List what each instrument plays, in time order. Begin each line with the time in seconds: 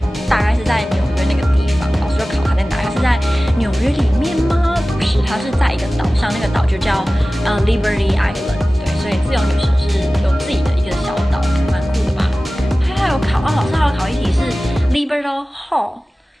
Already playing: analog polysynth F#3 C4 D#4 G#4, violin section D#4 D#5
0.02 clean electric guitar G#3, shaker
0.15 clean electric guitar F#3, muted fingered electric bass stroke, open hi-hat, high bongo, high conga, shaker
0.28 fingered electric bass G#1, clean electric guitar G#2, closed hi-hat, high bongo, shaker
0.40 clean electric guitar G#3, kick, closed hi-hat, shaker
0.54 shaker
0.66 fingered electric bass D#2, clean electric guitar C4, open hi-hat, low conga, shaker
0.79 clean electric guitar D#4, closed hi-hat, high bongo, high conga, shaker
0.91 clean electric guitar C4, kick, snare, closed hi-hat, shaker
1.04 fingered electric bass C#2, clean electric guitar G#3, low conga, shaker
1.16 analog polysynth F3 A#3 C#4 D#4 G#4, clean electric guitar C#4, open hi-hat, shaker
1.30 clean electric guitar C#3, finger snap, closed hi-hat, shaker
1.41 fingered electric bass C#2, analog polysynth F3 A#3 D#4 G#4, clean electric guitar C#4, kick, closed hi-hat, high conga, shaker
1.56 shaker
1.68 open hi-hat, shaker
1.81 fingered electric bass C#2, closed hi-hat, shaker
1.94 kick, snare, closed hi-hat, shaker
2.07 clean electric guitar C#4, shaker
2.19 clean electric guitar C4, open hi-hat, high bongo, high conga, shaker
2.32 fingered electric bass C#2, clean electric guitar C#3, closed hi-hat, high bongo, shaker
2.45 clean electric guitar C#4, kick, closed hi-hat, shaker
2.59 shaker
2.71 fingered electric bass G#1, clean electric guitar F4, open hi-hat, low conga, shaker
2.84 clean electric guitar G#4, closed hi-hat, high conga, shaker
2.96 clean electric guitar F4, kick, snare, closed hi-hat, shaker
3.09 fingered electric bass C#2, clean electric guitar C#4, low conga, shaker
3.21 analog polysynth F3 A#3 C#4 D#4 G#4, clean electric guitar C#4, open hi-hat, shaker
3.35 clean electric guitar C#3, finger snap, closed hi-hat, shaker
3.47 fingered electric bass C2, analog polysynth G3 A#3 C4 D#4 G4, clean electric guitar C4, kick, closed hi-hat, high conga, shaker
3.61 closed hi-hat, shaker
3.73 open hi-hat, shaker
3.86 fingered electric bass C2, kick, closed hi-hat, shaker
3.99 kick, snare, closed hi-hat, shaker
4.12 clean electric guitar C4, shaker
4.24 clean electric guitar A#3, open hi-hat, high bongo, high conga, shaker
4.38 fingered electric bass C2, clean electric guitar C3, closed hi-hat, high bongo, shaker
4.50 clean electric guitar C4, kick, closed hi-hat, shaker
4.64 shaker
4.75 fingered electric bass G1, clean electric guitar D#4, open hi-hat, low conga, shaker
4.88 clean electric guitar G4, closed hi-hat, high bongo, high conga, shaker
5.01 clean electric guitar D#4, kick, snare, closed hi-hat, shaker
5.15 fingered electric bass C2, clean electric guitar C4, low conga, shaker
5.27 analog polysynth G3 A#3 C4 D#4 G4, clean electric guitar C4, open hi-hat, shaker
5.40 clean electric guitar C3, finger snap, closed hi-hat, shaker
5.52 fingered electric bass A#1, analog polysynth F3 C#4 D#4 G#4 C5, clean electric guitar A#3, violin section D#4 D#5, kick, closed hi-hat, high conga, shaker
5.66 shaker
5.78 open hi-hat, shaker
5.92 fingered electric bass A#1, closed hi-hat, shaker
6.04 kick, snare, closed hi-hat, shaker
6.18 clean electric guitar A#3, shaker
6.30 clean electric guitar G#3, open hi-hat, high bongo, high conga, shaker
6.43 fingered electric bass A#1, clean electric guitar A#2, closed hi-hat, high bongo, shaker
6.56 clean electric guitar A#3, kick, closed hi-hat, shaker
6.69 shaker
6.81 fingered electric bass F1, clean electric guitar C#4, open hi-hat, low conga, shaker
6.94 clean electric guitar F4, closed hi-hat, high conga, shaker
7.07 clean electric guitar C#4, kick, snare, closed hi-hat, shaker
7.20 fingered electric bass A#1, clean electric guitar A#3, low conga, shaker
7.32 analog polysynth F3 C4 C#4 D#4 G#4, clean electric guitar A#3, open hi-hat, shaker
7.45 clean electric guitar A#2, finger snap, closed hi-hat, shaker
7.57 fingered electric bass G#1, analog polysynth F#3 C4 D#4 G#4, clean electric guitar G#3, kick, closed hi-hat, high conga, shaker
7.72 shaker
7.84 open hi-hat, shaker
7.97 fingered electric bass G#1, kick, closed hi-hat, shaker
8.09 kick, snare, closed hi-hat, shaker
8.22 clean electric guitar G#3, shaker
8.35 clean electric guitar F#3, muted fingered electric bass stroke, open hi-hat, high bongo, high conga, shaker
8.47 fingered electric bass G#1, clean electric guitar G#2, closed hi-hat, high bongo, shaker
8.61 clean electric guitar G#3, kick, closed hi-hat, shaker
8.74 shaker
8.86 fingered electric bass D#2, clean electric guitar C4, open hi-hat, low conga, shaker
8.99 clean electric guitar D#4, closed hi-hat, high bongo, high conga, shaker
9.12 clean electric guitar C4, kick, snare, closed hi-hat, shaker
9.25 fingered electric bass C#2, clean electric guitar G#3, low conga, shaker
9.37 analog polysynth F3 A#3 C#4 D#4 G#4, clean electric guitar C#4, open hi-hat, shaker
9.51 clean electric guitar C#3, finger snap, closed hi-hat, shaker
9.62 fingered electric bass C#2, analog polysynth F3 A#3 D#4 G#4, clean electric guitar C#4, kick, closed hi-hat, high conga, shaker
9.77 shaker
9.89 open hi-hat, shaker
10.02 fingered electric bass C#2, closed hi-hat, shaker
10.14 kick, snare, closed hi-hat, shaker
10.27 clean electric guitar C#4, shaker
10.40 clean electric guitar C4, open hi-hat, high bongo, high conga, shaker
10.53 fingered electric bass C#2, clean electric guitar C#3, closed hi-hat, high bongo, shaker
10.65 clean electric guitar C#4, kick, closed hi-hat, shaker
10.79 shaker
10.91 fingered electric bass G#1, clean electric guitar F4, open hi-hat, low conga, shaker
11.04 clean electric guitar G#4, closed hi-hat, high conga, shaker
11.17 clean electric guitar F4, kick, snare, closed hi-hat, shaker
11.30 fingered electric bass C#2, clean electric guitar C#4, low conga, shaker
11.42 analog polysynth F3 A#3 C#4 D#4 G#4, clean electric guitar C#4, open hi-hat, shaker
11.55 clean electric guitar C#3, finger snap, closed hi-hat, shaker
11.67 fingered electric bass C2, analog polysynth G3 A#3 C4 D#4 G4, clean electric guitar C4, kick, closed hi-hat, high conga, shaker
11.82 closed hi-hat, shaker
11.94 open hi-hat, shaker
12.07 fingered electric bass C2, kick, closed hi-hat, shaker
12.20 kick, snare, closed hi-hat, shaker
12.33 clean electric guitar C4, finger snap, closed hi-hat, shaker
12.45 clean electric guitar A#3, muted fingered electric bass stroke, open hi-hat, high bongo, high conga, shaker
12.58 fingered electric bass C2, clean electric guitar C3, finger snap, closed hi-hat, high bongo, shaker
12.71 clean electric guitar C4, kick, closed hi-hat, shaker
12.84 closed hi-hat, shaker
12.96 fingered electric bass A#1, clean electric guitar D#4, open hi-hat, low conga, shaker
13.09 clean electric guitar G4, closed hi-hat, high bongo, high conga, shaker
13.22 clean electric guitar D#4, kick, snare, closed hi-hat, shaker
13.35 fingered electric bass G1, clean electric guitar C4, high tom, low conga, shaker
13.47 analog polysynth G3 A#3 C4 D#4 G4, clean electric guitar C4, open hi-hat, mid tom, shaker
13.61 clean electric guitar C3, finger snap, closed hi-hat, mid tom, shaker
13.72 fingered electric bass A#1, analog polysynth F3 C#4 D#4 G#4 C5, clean electric guitar A#3, violin section D#4 D#5, kick, closed hi-hat, high conga, shaker
13.87 shaker
13.99 open hi-hat, shaker
14.12 fingered electric bass A#1, closed hi-hat, shaker
14.25 kick, snare, closed hi-hat, shaker
14.38 clean electric guitar A#3, violin section F4, shaker
14.50 clean electric guitar G#3, open hi-hat, high bongo, high conga, shaker
14.63 fingered electric bass A#1, clean electric guitar A#2, closed hi-hat, high bongo, shaker
14.76 clean electric guitar A#3, kick, closed hi-hat, shaker
14.90 shaker